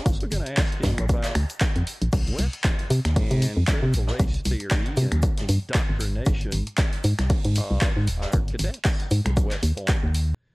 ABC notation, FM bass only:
X:1
M:4/4
L:1/16
Q:"Swing 16ths" 1/4=116
K:Cm
V:1 name="FM bass" clef=bass
G,,, z G,,, z3 G,, B,,, z2 D,, z2 F,, z B,,, | C,, z C,, z3 C, E,, z C, z F,, z C, B,,, z | C,, z C,, z3 C, E,, z2 G,, z2 A,,,2 z | A,,, z A,,, z3 A,, C,, z A,, z C,, z A,, E,,, z |
A,,, z A,,, z3 A,, C,, z2 E,, z2 E,,2 z |]